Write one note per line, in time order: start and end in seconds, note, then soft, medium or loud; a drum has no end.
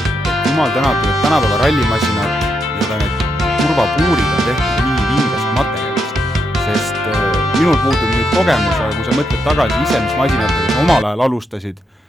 0.00 0.28 C4 medium
0.04 0.80 G1 medium
0.04 1.63 G3 medium
0.04 1.61 G4 medium
0.04 1.02 G4 medium
0.04 1.61 C5 medium
0.04 1.61 D5 medium
0.04 1.61 C6 medium
0.04 kick loud
0.04 closed hi-hat medium
0.25 0.63 D4 medium
0.25 0.87 F4 medium
0.25 0.80 F6 medium
0.25 kick loud
0.25 snare soft
0.25 closed hi-hat medium
0.44 0.83 C4 medium
0.44 snare loud
0.44 closed hi-hat medium
0.64 1.22 D4 medium
0.64 closed hi-hat medium
0.83 1.00 A1 medium
0.83 2.03 C4 medium
0.83 1.67 G4 loud
0.83 1.64 G6 medium
0.83 kick medium
0.83 closed hi-hat medium
1.03 1.37 G1 medium
1.03 1.42 G4 medium
1.03 kick medium
1.03 closed hi-hat medium
1.23 1.67 D4 medium
1.23 snare loud
1.23 closed hi-hat medium
1.43 1.60 G1 medium
1.43 1.63 G4 medium
1.43 kick medium
1.43 open hi-hat medium
1.63 1.80 F1 loud
1.63 4.75 A4 medium
1.63 2.62 A4 medium
1.63 2.25 A4 loud
1.63 3.19 C5 medium
1.63 4.75 A5 medium
1.63 7.89 C6 medium
1.63 2.22 A6 medium
1.63 kick loud
1.63 closed hi-hat medium
1.82 1.99 F1 loud
1.82 2.22 E4 medium
1.82 kick medium
1.82 closed hi-hat medium
2.01 2.19 F2 medium
2.01 2.43 C4 medium
2.01 snare loud
2.01 closed hi-hat medium
2.21 2.96 D2 medium
2.21 2.33 D4 medium
2.21 2.62 F4 medium
2.21 2.62 F6 medium
2.21 closed hi-hat medium
2.33 2.81 E4 medium
2.41 3.40 C4 medium
2.41 kick medium
2.41 closed hi-hat medium
2.61 3.00 A4 medium
2.61 closed hi-hat medium
2.81 2.92 D4 medium
2.81 snare loud
2.81 closed hi-hat medium
2.92 3.25 E4 medium
3.00 3.17 C2 loud
3.00 3.20 A4 medium
3.00 kick loud
3.00 open hi-hat medium
3.20 3.95 D2 loud
3.20 4.77 F3 medium
3.20 4.18 A4 medium
3.20 4.77 D5 medium
3.20 kick loud
3.20 closed hi-hat medium
3.39 3.50 C4 medium
3.39 3.96 F4 loud
3.39 3.95 F6 medium
3.39 kick loud
3.39 snare soft
3.39 closed hi-hat medium
3.50 3.79 D4 medium
3.58 3.98 C4 medium
3.58 snare loud
3.58 closed hi-hat loud
3.79 4.37 D4 medium
3.79 closed hi-hat medium
3.98 4.16 E2 medium
3.98 5.17 C4 medium
3.98 4.55 G4 loud
3.98 4.55 G6 medium
3.98 kick medium
3.98 closed hi-hat medium
4.18 4.52 D2 medium
4.18 4.57 A4 medium
4.18 kick medium
4.18 closed hi-hat medium
4.38 4.82 D4 medium
4.38 snare loud
4.38 closed hi-hat medium
4.58 4.75 B1 medium
4.58 4.82 F4 loud
4.58 4.78 A4 medium
4.58 4.78 F6 medium
4.58 kick medium
4.58 open hi-hat medium
4.77 4.95 C2 medium
4.77 6.34 G3 medium
4.77 5.76 G4 medium
4.77 7.90 G4 medium
4.77 6.17 G4 medium
4.77 6.34 C5 medium
4.77 6.35 E5 medium
4.77 6.17 G6 medium
4.77 kick loud
4.77 closed hi-hat medium
4.97 5.14 C2 loud
4.97 5.36 E4 medium
4.97 kick loud
4.97 snare soft
4.97 closed hi-hat medium
5.17 5.34 C3 medium
5.17 5.56 C4 medium
5.17 snare loud
5.17 closed hi-hat medium
5.36 6.11 A2 medium
5.36 5.95 E4 medium
5.36 closed hi-hat medium
5.56 6.58 C4 medium
5.56 kick medium
5.56 closed hi-hat medium
5.76 6.14 G4 medium
5.76 closed hi-hat medium
5.96 6.39 E4 medium
5.96 snare loud
5.96 closed hi-hat medium
6.15 6.32 F1 loud
6.15 6.35 G4 medium
6.15 kick loud
6.15 open hi-hat medium
6.35 7.10 G1 medium
6.35 7.93 G3 medium
6.35 7.33 G4 medium
6.35 7.91 C5 medium
6.35 7.92 D5 medium
6.35 kick loud
6.35 closed hi-hat medium
6.54 6.93 D4 medium
6.54 7.15 F4 medium
6.54 7.10 F6 medium
6.54 kick loud
6.54 snare soft
6.54 closed hi-hat medium
6.74 7.14 C4 medium
6.74 snare loud
6.74 closed hi-hat loud
6.94 7.52 D4 medium
6.94 closed hi-hat medium
7.12 7.30 A1 medium
7.12 8.32 C4 medium
7.12 7.92 G4 medium
7.12 7.92 G6 medium
7.12 kick medium
7.12 closed hi-hat medium
7.34 7.67 G1 medium
7.34 7.72 G4 medium
7.34 kick medium
7.34 closed hi-hat medium
7.53 7.97 D4 medium
7.53 snare loud
7.53 closed hi-hat medium
7.73 7.93 G1 medium
7.73 7.93 G4 medium
7.73 kick loud
7.73 open hi-hat medium
7.91 8.10 F1 medium
7.91 8.51 A4 loud
7.91 8.91 A4 medium
7.91 11.02 A4 medium
7.91 9.49 C5 medium
7.91 11.02 A5 medium
7.91 11.02 C6 medium
7.91 8.51 A6 medium
7.91 kick loud
7.91 closed hi-hat medium
8.13 8.29 F1 loud
8.13 8.52 E4 medium
8.13 kick loud
8.13 closed hi-hat medium
8.32 8.49 F2 medium
8.32 8.71 C4 medium
8.32 snare loud
8.32 closed hi-hat medium
8.51 9.26 D2 loud
8.51 8.88 F4 medium
8.51 8.88 F6 medium
8.51 closed hi-hat medium
8.71 9.73 C4 medium
8.71 kick medium
8.71 closed hi-hat medium
8.91 9.30 A4 medium
8.91 closed hi-hat medium
9.11 9.54 E4 medium
9.11 snare loud
9.11 closed hi-hat medium
9.31 9.47 C2 loud
9.31 9.50 A4 medium
9.31 kick medium
9.31 open hi-hat medium
9.50 10.25 D2 medium
9.50 11.02 F3 medium
9.50 10.48 A4 medium
9.50 11.02 D5 medium
9.50 kick loud
9.50 closed hi-hat medium
9.70 10.08 D4 medium
9.70 10.31 F4 medium
9.70 10.26 F6 medium
9.70 kick medium
9.70 snare soft
9.70 closed hi-hat medium
9.89 10.29 C4 medium
9.89 snare loud
9.89 closed hi-hat medium
10.09 10.68 D4 medium
10.09 closed hi-hat medium
10.29 10.46 F2 loud
10.29 11.02 C4 medium
10.29 10.41 G4 medium
10.29 10.40 G6 medium
10.29 kick medium
10.29 closed hi-hat medium
10.39 10.68 A4 loud
10.39 10.68 A6 medium
10.49 10.66 E2 medium
10.49 10.88 A4 medium
10.49 kick medium
10.49 closed hi-hat medium
10.69 10.85 D2 medium
10.69 11.02 D4 medium
10.69 10.87 A4 loud
10.69 10.87 A6 medium
10.69 snare loud
10.69 closed hi-hat medium
10.88 11.02 D2 loud
10.88 11.02 A4 medium
10.88 10.97 C5 loud
10.88 10.98 C7 medium
10.88 kick loud
10.88 open hi-hat medium